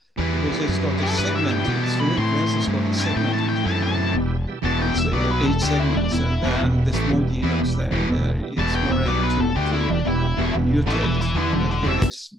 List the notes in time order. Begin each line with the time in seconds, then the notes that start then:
0.18 E2 E3 G3 B3 E4
0.51 muted fingered electric bass stroke
0.68 F#2
0.99 E3 G3 B3 E4 A4
1.18 G2 B4
1.35 E5
1.51 G5
1.65 B2 E3 G3 B3 E4
1.84 A5
1.99 B5
2.16 A2 E3 A3 C4 E4 C6
2.67 G2
2.97 A2 E3 A3 C4 E4 A5
3.16 A2 G5
3.33 A5
3.49 G5
3.64 F#2 A2 E3 A3 C4 E4 A5
3.83 A5
4.13 E1 E2 B2 G3 B3 E4 G4
4.47 G3 B3 E4 G4
4.63 E1 E2 B2 E3 G3 B3 E4 F#4 A5
4.82 G5
4.95 E1 E2 B2 G3 B3 E4 G4 E5
5.12 B1 B2 F#3 G3 B3 E4 G4 D5
5.31 B4
5.44 E1 E2 B2 G3 B3 E4 A4
5.61 D2 D3 G3 A3 B3 D4 E4 G4
5.80 E4
5.94 E1 E2 B2 G3 B3 D4 E4 G4
6.12 E1 E2 B2 G3 B3 E4 A4
6.43 E1 E2 B2 E3 G3 B3 E4 G4
6.60 E1 E2 B2 G3 B3 E4 F#4
6.93 A1 A2 E3 G3 A3 B3 E4 G4
7.10 E1 E2 B2 G3 B3 E4 G4
7.43 E2 E3 G3 B3 E4 A4
7.59 E1 E2 B2 G3 B3 E4 G4
7.91 E1 E2 B2 E3 G3 B3 E4 G4
8.09 E1 E2 B2 G3 B3 E4 A4
8.42 G3 B3 E4 G4
8.57 E1 E2 B2 E3 G3 B3 E4 F#4 A5
8.75 G5
8.90 E1 E2 B2 G3 B3 E4 F#4 E5
9.06 B1 B2 F#3 G3 B3 E4 G4 D5
9.23 B4
9.38 E1 E2 B2 G3 B3 E4 G4 A4
9.55 D2 D3 G3 A3 B3 D4 E4 G4
9.73 E4
9.88 E1 E2 B2 G3 B3 D4 E4 G4
10.05 E1 E2 B2 G3 B3 E4 G4
10.37 E1 E2 B2 E3 G3 B3 E4 G4
10.53 E1 E2 B2 G3 B3 E4 F#4
10.86 A1 A2 E3 G3 A3 B3 E4 F#4 B4 E5
11.02 E1 E2 B2 G3 B3 E4 A4 B4 E5
11.21 B4 E5
11.35 E2 E3 G3 B3 E4 G4 A4 D5
11.52 E1 E2 B2 G3 B3 E4 G4 A4 D5
11.70 A4 D5
11.83 E1 E2 B2 E3 G3 B3 E4 G4
11.89 E5
12.01 E1 E2 B2 G3 B3 E4 F#4, kick, open hi-hat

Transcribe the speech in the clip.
because it's got a segmented, for influenza, it's got a segmented genome. It's uh, eight segments, and then the small genomes there, there it's more apt to, to mutate. But here it's